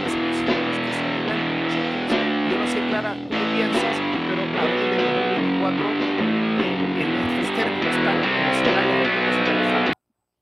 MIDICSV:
0, 0, Header, 1, 4, 480
1, 0, Start_track
1, 0, Key_signature, 1, "minor"
1, 0, Tempo, 817439
1, 752, Time_signature, 4, 2, 24, 8
1, 5832, End_track
2, 0, Start_track
2, 0, Title_t, "Distorted electric guitar"
2, 0, Program_c, 0, 30
2, 32, Note_on_c, 0, 40, 80
2, 33, Note_on_c, 0, 47, 87
2, 36, Note_on_c, 0, 52, 104
2, 745, Note_off_c, 0, 40, 0
2, 745, Note_off_c, 0, 47, 0
2, 747, Note_off_c, 0, 52, 0
2, 753, Note_on_c, 0, 40, 88
2, 759, Note_on_c, 0, 47, 92
2, 760, Note_on_c, 0, 52, 103
2, 1226, Note_off_c, 0, 40, 0
2, 1229, Note_off_c, 0, 47, 0
2, 1229, Note_off_c, 0, 52, 0
2, 1231, Note_on_c, 0, 50, 98
2, 1236, Note_on_c, 0, 57, 100
2, 1240, Note_on_c, 0, 62, 108
2, 1465, Note_off_c, 0, 50, 0
2, 1467, Note_off_c, 0, 57, 0
2, 1469, Note_off_c, 0, 62, 0
2, 1472, Note_on_c, 0, 40, 91
2, 1476, Note_on_c, 0, 47, 92
2, 1477, Note_on_c, 0, 52, 87
2, 1705, Note_off_c, 0, 40, 0
2, 1707, Note_off_c, 0, 47, 0
2, 1708, Note_off_c, 0, 52, 0
2, 1715, Note_on_c, 0, 40, 70
2, 1718, Note_on_c, 0, 47, 82
2, 1906, Note_off_c, 0, 40, 0
2, 1907, Note_off_c, 0, 47, 0
2, 1948, Note_on_c, 0, 45, 76
2, 1952, Note_on_c, 0, 52, 87
2, 1955, Note_on_c, 0, 57, 97
2, 2184, Note_off_c, 0, 45, 0
2, 2186, Note_off_c, 0, 52, 0
2, 2187, Note_off_c, 0, 57, 0
2, 2194, Note_on_c, 0, 43, 97
2, 2200, Note_on_c, 0, 50, 95
2, 2204, Note_on_c, 0, 55, 110
2, 2426, Note_off_c, 0, 43, 0
2, 2430, Note_off_c, 0, 50, 0
2, 2432, Note_off_c, 0, 55, 0
2, 2432, Note_on_c, 0, 40, 83
2, 2437, Note_on_c, 0, 47, 94
2, 2442, Note_on_c, 0, 52, 99
2, 2660, Note_off_c, 0, 47, 0
2, 2666, Note_off_c, 0, 40, 0
2, 2667, Note_on_c, 0, 47, 86
2, 2671, Note_off_c, 0, 52, 0
2, 2673, Note_on_c, 0, 54, 86
2, 2678, Note_on_c, 0, 59, 93
2, 3144, Note_off_c, 0, 47, 0
2, 3147, Note_off_c, 0, 54, 0
2, 3149, Note_off_c, 0, 59, 0
2, 3149, Note_on_c, 0, 42, 91
2, 3152, Note_on_c, 0, 49, 104
2, 3160, Note_on_c, 0, 54, 99
2, 3384, Note_off_c, 0, 42, 0
2, 3386, Note_off_c, 0, 49, 0
2, 3390, Note_off_c, 0, 54, 0
2, 3394, Note_on_c, 0, 43, 87
2, 3398, Note_on_c, 0, 50, 94
2, 3401, Note_on_c, 0, 55, 99
2, 3627, Note_off_c, 0, 43, 0
2, 3629, Note_off_c, 0, 50, 0
2, 3630, Note_off_c, 0, 55, 0
2, 3633, Note_on_c, 0, 45, 99
2, 3634, Note_on_c, 0, 52, 109
2, 3640, Note_on_c, 0, 57, 107
2, 3866, Note_off_c, 0, 45, 0
2, 3867, Note_off_c, 0, 52, 0
2, 3870, Note_off_c, 0, 57, 0
2, 3872, Note_on_c, 0, 42, 81
2, 3877, Note_on_c, 0, 49, 87
2, 3880, Note_on_c, 0, 54, 96
2, 4106, Note_off_c, 0, 42, 0
2, 4108, Note_off_c, 0, 49, 0
2, 4110, Note_off_c, 0, 54, 0
2, 4118, Note_on_c, 0, 40, 102
2, 4123, Note_on_c, 0, 47, 110
2, 4125, Note_on_c, 0, 52, 118
2, 4349, Note_off_c, 0, 40, 0
2, 4351, Note_off_c, 0, 47, 0
2, 4352, Note_off_c, 0, 52, 0
2, 4358, Note_on_c, 0, 43, 99
2, 4362, Note_on_c, 0, 50, 98
2, 4364, Note_on_c, 0, 55, 94
2, 4589, Note_off_c, 0, 43, 0
2, 4591, Note_off_c, 0, 50, 0
2, 4592, Note_off_c, 0, 55, 0
2, 4602, Note_on_c, 0, 40, 80
2, 4604, Note_on_c, 0, 47, 86
2, 4606, Note_on_c, 0, 52, 97
2, 4831, Note_off_c, 0, 40, 0
2, 4832, Note_off_c, 0, 47, 0
2, 4833, Note_off_c, 0, 52, 0
2, 4836, Note_on_c, 0, 48, 85
2, 4844, Note_on_c, 0, 55, 93
2, 4848, Note_on_c, 0, 60, 102
2, 5308, Note_off_c, 0, 48, 0
2, 5312, Note_off_c, 0, 55, 0
2, 5314, Note_off_c, 0, 60, 0
2, 5319, Note_on_c, 0, 47, 91
2, 5322, Note_on_c, 0, 54, 93
2, 5328, Note_on_c, 0, 59, 116
2, 5789, Note_off_c, 0, 47, 0
2, 5790, Note_off_c, 0, 54, 0
2, 5793, Note_off_c, 0, 59, 0
2, 5799, Note_on_c, 0, 40, 85
2, 5802, Note_on_c, 0, 47, 94
2, 5805, Note_on_c, 0, 52, 108
2, 5832, Note_off_c, 0, 40, 0
2, 5832, Note_off_c, 0, 47, 0
2, 5832, Note_off_c, 0, 52, 0
2, 5832, End_track
3, 0, Start_track
3, 0, Title_t, "Fingered electric bass"
3, 0, Program_c, 1, 33
3, 30, Note_on_c, 1, 28, 98
3, 728, Note_off_c, 1, 28, 0
3, 750, Note_on_c, 1, 28, 101
3, 1208, Note_off_c, 1, 28, 0
3, 1229, Note_on_c, 1, 38, 84
3, 1454, Note_off_c, 1, 38, 0
3, 1470, Note_on_c, 1, 28, 101
3, 1695, Note_off_c, 1, 28, 0
3, 1711, Note_on_c, 1, 28, 77
3, 1935, Note_off_c, 1, 28, 0
3, 1957, Note_on_c, 1, 33, 104
3, 2179, Note_off_c, 1, 33, 0
3, 2195, Note_on_c, 1, 31, 94
3, 2418, Note_off_c, 1, 31, 0
3, 2427, Note_on_c, 1, 28, 95
3, 2654, Note_off_c, 1, 28, 0
3, 2673, Note_on_c, 1, 35, 91
3, 3130, Note_off_c, 1, 35, 0
3, 3152, Note_on_c, 1, 30, 89
3, 3376, Note_off_c, 1, 30, 0
3, 3396, Note_on_c, 1, 31, 101
3, 3619, Note_off_c, 1, 31, 0
3, 3638, Note_on_c, 1, 33, 97
3, 3860, Note_off_c, 1, 33, 0
3, 3883, Note_on_c, 1, 30, 100
3, 4102, Note_off_c, 1, 30, 0
3, 4111, Note_on_c, 1, 28, 100
3, 4336, Note_off_c, 1, 28, 0
3, 4351, Note_on_c, 1, 31, 90
3, 4575, Note_off_c, 1, 31, 0
3, 4592, Note_on_c, 1, 28, 93
3, 4816, Note_off_c, 1, 28, 0
3, 4834, Note_on_c, 1, 36, 102
3, 5290, Note_off_c, 1, 36, 0
3, 5310, Note_on_c, 1, 35, 100
3, 5768, Note_off_c, 1, 35, 0
3, 5788, Note_on_c, 1, 28, 104
3, 5832, Note_off_c, 1, 28, 0
3, 5832, End_track
4, 0, Start_track
4, 0, Title_t, "Drums"
4, 31, Note_on_c, 9, 36, 114
4, 34, Note_on_c, 9, 46, 62
4, 90, Note_off_c, 9, 36, 0
4, 93, Note_off_c, 9, 46, 0
4, 272, Note_on_c, 9, 46, 84
4, 283, Note_on_c, 9, 38, 119
4, 330, Note_off_c, 9, 46, 0
4, 342, Note_off_c, 9, 38, 0
4, 510, Note_on_c, 9, 46, 51
4, 569, Note_off_c, 9, 46, 0
4, 750, Note_on_c, 9, 46, 74
4, 751, Note_on_c, 9, 36, 105
4, 808, Note_off_c, 9, 46, 0
4, 810, Note_off_c, 9, 36, 0
4, 992, Note_on_c, 9, 46, 53
4, 1051, Note_off_c, 9, 46, 0
4, 1230, Note_on_c, 9, 46, 66
4, 1242, Note_on_c, 9, 38, 111
4, 1289, Note_off_c, 9, 46, 0
4, 1301, Note_off_c, 9, 38, 0
4, 1469, Note_on_c, 9, 46, 55
4, 1471, Note_on_c, 9, 36, 118
4, 1527, Note_off_c, 9, 46, 0
4, 1529, Note_off_c, 9, 36, 0
4, 1710, Note_on_c, 9, 36, 93
4, 1711, Note_on_c, 9, 46, 76
4, 1769, Note_off_c, 9, 36, 0
4, 1770, Note_off_c, 9, 46, 0
4, 1949, Note_on_c, 9, 46, 61
4, 2007, Note_off_c, 9, 46, 0
4, 2187, Note_on_c, 9, 46, 84
4, 2199, Note_on_c, 9, 38, 124
4, 2246, Note_off_c, 9, 46, 0
4, 2258, Note_off_c, 9, 38, 0
4, 2426, Note_on_c, 9, 46, 55
4, 2430, Note_on_c, 9, 36, 92
4, 2485, Note_off_c, 9, 46, 0
4, 2489, Note_off_c, 9, 36, 0
4, 2665, Note_on_c, 9, 48, 64
4, 2724, Note_off_c, 9, 48, 0
4, 2921, Note_on_c, 9, 38, 65
4, 2980, Note_off_c, 9, 38, 0
4, 3029, Note_on_c, 9, 48, 60
4, 3088, Note_off_c, 9, 48, 0
4, 3149, Note_on_c, 9, 47, 72
4, 3208, Note_off_c, 9, 47, 0
4, 3390, Note_on_c, 9, 47, 74
4, 3448, Note_off_c, 9, 47, 0
4, 3523, Note_on_c, 9, 38, 65
4, 3582, Note_off_c, 9, 38, 0
4, 3630, Note_on_c, 9, 45, 88
4, 3689, Note_off_c, 9, 45, 0
4, 3870, Note_on_c, 9, 45, 93
4, 3929, Note_off_c, 9, 45, 0
4, 3992, Note_on_c, 9, 45, 76
4, 4050, Note_off_c, 9, 45, 0
4, 4112, Note_on_c, 9, 36, 92
4, 4171, Note_off_c, 9, 36, 0
4, 4352, Note_on_c, 9, 36, 98
4, 4410, Note_off_c, 9, 36, 0
4, 4473, Note_on_c, 9, 43, 89
4, 4532, Note_off_c, 9, 43, 0
4, 4592, Note_on_c, 9, 36, 100
4, 4592, Note_on_c, 9, 51, 95
4, 4651, Note_off_c, 9, 36, 0
4, 4651, Note_off_c, 9, 51, 0
4, 4832, Note_on_c, 9, 36, 102
4, 4833, Note_on_c, 9, 51, 77
4, 4890, Note_off_c, 9, 36, 0
4, 4891, Note_off_c, 9, 51, 0
4, 5076, Note_on_c, 9, 51, 102
4, 5087, Note_on_c, 9, 38, 126
4, 5134, Note_off_c, 9, 51, 0
4, 5146, Note_off_c, 9, 38, 0
4, 5311, Note_on_c, 9, 36, 114
4, 5311, Note_on_c, 9, 51, 77
4, 5370, Note_off_c, 9, 36, 0
4, 5370, Note_off_c, 9, 51, 0
4, 5551, Note_on_c, 9, 51, 99
4, 5609, Note_off_c, 9, 51, 0
4, 5790, Note_on_c, 9, 36, 120
4, 5791, Note_on_c, 9, 51, 80
4, 5832, Note_off_c, 9, 36, 0
4, 5832, Note_off_c, 9, 51, 0
4, 5832, End_track
0, 0, End_of_file